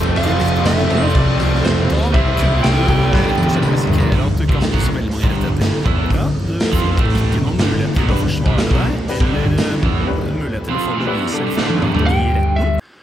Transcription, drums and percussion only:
0.03 tambourine medium
0.15 tambourine soft
0.15 crash medium
0.28 tambourine soft
0.40 tambourine medium
0.40 crash medium
0.65 snare loud
0.65 tambourine medium
0.65 crash medium
0.90 tambourine medium
0.90 crash medium
1.15 kick loud
1.15 tambourine soft
1.15 crash medium
1.40 tambourine medium
1.40 crash medium
1.54 snare soft
1.65 snare loud
1.65 tambourine medium
1.65 crash medium
1.90 snare soft
1.90 tambourine soft
1.90 crash medium
2.02 tambourine medium
2.14 kick loud
2.14 crash medium
2.27 tambourine soft
2.39 tambourine medium
2.39 crash medium
2.52 tambourine soft
2.64 snare loud
2.64 tambourine medium
2.64 crash medium
2.77 tambourine soft
2.88 kick medium
2.88 tambourine medium
2.88 crash medium
3.02 tambourine soft
3.13 kick loud
3.13 snare medium
3.26 tambourine soft
3.38 high tom medium
3.38 tambourine medium
3.50 high tom medium
3.50 tambourine soft
3.62 mid tom loud
3.62 tambourine loud
3.87 floor tom loud
3.87 tambourine soft
4.00 floor tom medium
4.00 tambourine medium
4.12 kick loud
4.12 open hi-hat medium
4.49 kick loud
4.61 snare loud
4.61 open hi-hat medium
4.61 tambourine medium
4.74 kick loud
5.11 open hi-hat medium
5.24 kick loud
5.61 snare loud
5.61 open hi-hat medium
5.61 tambourine medium
5.86 kick loud
6.11 kick medium
6.11 open hi-hat medium
6.60 snare loud
6.60 open hi-hat medium
6.60 tambourine medium
6.73 kick loud
6.97 kick loud
7.10 open hi-hat medium
7.59 snare loud
7.59 open hi-hat medium
7.59 tambourine medium
7.96 kick loud
7.96 snare soft
8.08 kick loud
8.08 open hi-hat medium
8.46 kick medium
8.58 snare loud
8.58 open hi-hat medium
8.58 tambourine medium
8.71 kick loud
9.08 open hi-hat medium
9.20 kick loud
9.58 snare loud
9.58 open hi-hat medium
9.58 tambourine loud
9.83 kick loud
11.58 snare medium
11.70 high tom medium
11.82 mid tom medium
11.95 floor tom loud

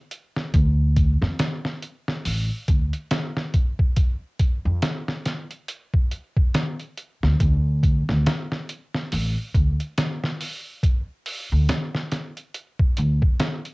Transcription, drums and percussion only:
0.11 closed hi-hat medium
0.36 snare soft
0.54 kick loud
0.54 closed hi-hat medium
0.97 kick medium
0.97 closed hi-hat medium
1.22 snare soft
1.39 snare loud
1.39 closed hi-hat medium
1.65 snare soft
1.82 closed hi-hat medium
2.08 snare soft
2.25 open hi-hat medium
2.68 kick medium
2.68 closed hi-hat medium
2.93 closed hi-hat soft
3.11 snare loud
3.11 closed hi-hat medium
3.37 snare soft
3.54 kick medium
3.54 closed hi-hat medium
3.79 kick medium
3.96 kick loud
3.96 closed hi-hat medium
4.39 kick medium
4.39 closed hi-hat medium
4.82 snare loud
4.82 closed hi-hat medium
5.08 snare soft
5.26 snare soft
5.26 closed hi-hat medium
5.51 closed hi-hat soft
5.68 closed hi-hat medium
5.94 kick medium
6.11 closed hi-hat medium
6.37 kick loud
6.54 snare loud
6.54 closed hi-hat medium
6.79 closed hi-hat soft
6.97 closed hi-hat medium
7.23 snare soft
7.40 kick loud
7.40 closed hi-hat medium
7.83 kick medium
7.83 closed hi-hat medium
8.09 snare soft
8.26 snare loud
8.26 closed hi-hat medium
8.52 snare soft
8.69 closed hi-hat medium
8.95 snare medium
9.12 open hi-hat medium
9.55 kick medium
9.55 closed hi-hat medium
9.80 closed hi-hat soft
9.98 snare loud
9.98 closed hi-hat medium
10.24 snare soft
10.41 open hi-hat medium
10.83 kick loud
10.83 closed hi-hat medium
11.26 open hi-hat medium
11.69 snare loud
11.69 closed hi-hat medium
11.95 snare soft
12.12 snare soft
12.12 closed hi-hat medium
12.37 closed hi-hat soft
12.54 closed hi-hat medium
12.79 kick medium
12.97 closed hi-hat medium
13.22 kick medium
13.40 snare loud
13.40 closed hi-hat medium
13.65 closed hi-hat soft

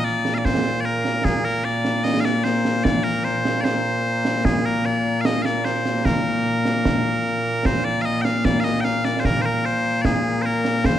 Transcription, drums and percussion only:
0.05 snare soft
0.25 snare medium
0.45 concert bass drum medium
0.45 snare medium
1.05 snare medium
1.25 concert bass drum medium
1.25 snare medium
1.65 snare soft
1.85 snare medium
2.05 snare loud
2.25 snare medium
2.45 snare medium
2.65 snare medium
2.85 concert bass drum medium
2.85 snare loud
3.25 snare soft
3.45 snare medium
3.65 snare loud
4.25 snare medium
4.45 concert bass drum medium
4.45 snare loud
4.85 snare soft
5.25 snare loud
5.45 snare medium
5.65 snare medium
5.85 snare medium
6.05 concert bass drum medium
6.05 snare medium
6.45 snare soft
6.65 snare medium
6.85 concert bass drum medium
6.85 snare loud
7.25 snare soft
7.65 concert bass drum medium
7.65 snare loud
8.25 snare medium
8.45 concert bass drum medium
8.45 snare loud
8.65 snare medium
8.85 snare medium
9.05 snare medium
9.25 concert bass drum medium
9.25 snare loud
9.65 snare soft
10.05 concert bass drum medium
10.05 snare medium
10.45 snare soft
10.65 snare medium
10.84 concert bass drum medium
10.84 snare loud

